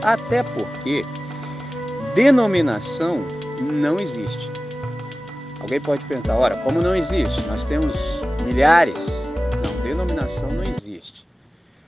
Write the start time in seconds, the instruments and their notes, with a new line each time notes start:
Already playing: ambient pad D3 B3 D4 B4, synth texture B5
0.02 soft synth lead D5, closed hi-hat
0.18 closed hi-hat
0.30 darbuka tek, darbuka dum
0.46 closed hi-hat, darbuka ka
0.59 closed hi-hat
0.74 closed hi-hat, darbuka tek
1.03 closed hi-hat
1.15 closed hi-hat
1.31 closed hi-hat, darbuka tek
1.43 darbuka tek
1.60 closed hi-hat, darbuka ka
1.71 soft synth lead B4, closed hi-hat
1.88 closed hi-hat
2.00 soft synth lead C#5
2.16 closed hi-hat
2.28 closed hi-hat
2.45 closed hi-hat
2.56 darbuka tek, darbuka dum
2.72 closed hi-hat, darbuka ka
2.85 soft synth lead B4, closed hi-hat, darbuka tek
3.01 closed hi-hat
3.13 soft synth lead A4
3.29 closed hi-hat, darbuka tek
3.41 soft synth lead A4, closed hi-hat
3.58 closed hi-hat
3.69 soft synth lead B4, darbuka tek
3.86 closed hi-hat
3.98 closed hi-hat
4.14 closed hi-hat
4.26 darbuka dum
4.43 closed hi-hat
4.55 closed hi-hat
4.71 closed hi-hat
4.83 darbuka tek, darbuka dum
4.99 closed hi-hat, darbuka ka
5.12 closed hi-hat
5.28 closed hi-hat, darbuka tek
5.56 closed hi-hat, darbuka tek
5.68 closed hi-hat
5.84 closed hi-hat, darbuka tek
5.97 darbuka tek
6.12 closed hi-hat, darbuka ka
6.24 sub bass B1, nylon-string guitar A3, ambient pad A3 B3, soft synth lead C#5, synth texture B5, kick, closed hi-hat, shaker
6.41 nylon-string guitar B3
6.53 nylon-string guitar C#4, soft synth lead E5, shaker
6.69 nylon-string guitar D4, closed hi-hat, darbuka tek, darbuka dum, shaker
6.81 nylon-string guitar F#4, kick, closed hi-hat, shaker
6.97 nylon-string guitar D4
7.09 sub bass B1, nylon-string guitar C#4, darbuka tek, shaker
7.25 nylon-string guitar B3, soft synth lead D5, closed hi-hat, darbuka ka, darbuka tek, darbuka dum, shaker
7.38 nylon-string guitar A3, kick, snare, closed hi-hat, shaker
7.54 nylon-string guitar B3, darbuka tek
7.65 nylon-string guitar C#4, soft synth lead C#5, shaker
7.82 nylon-string guitar D4, closed hi-hat, shaker
7.94 sub bass F#1, nylon-string guitar F#4, kick, closed hi-hat, shaker
8.10 nylon-string guitar D4
8.22 sub bass A1, nylon-string guitar B3, soft synth lead A4, darbuka tek, shaker
8.39 nylon-string guitar B3, closed hi-hat, shaker
8.45 soft synth lead C#5
8.50 sub bass B1, nylon-string guitar A3, soft synth lead B4, kick, closed hi-hat, shaker
8.67 nylon-string guitar B3
8.79 nylon-string guitar C#4, shaker
8.94 nylon-string guitar D4, soft synth lead G4, closed hi-hat, darbuka tek, shaker
9.08 nylon-string guitar F#4, soft synth lead A4, kick, closed hi-hat, shaker
9.24 nylon-string guitar D4
9.36 sub bass B1, nylon-string guitar C#4, soft synth lead B4, darbuka tek, shaker
9.52 nylon-string guitar B3, closed hi-hat, darbuka ka, darbuka tek, darbuka dum, shaker
9.64 nylon-string guitar A3, kick, snare, closed hi-hat, shaker
9.81 nylon-string guitar B3
9.92 sub bass B1, nylon-string guitar C#4, shaker
10.09 nylon-string guitar D4, closed hi-hat, shaker
10.21 sub bass A1, nylon-string guitar F#4, kick, closed hi-hat, shaker
10.37 sub bass F#1, nylon-string guitar D4, darbuka dum
10.49 sub bass F#1, nylon-string guitar B3, shaker
10.65 nylon-string guitar B3, closed hi-hat, darbuka ka, shaker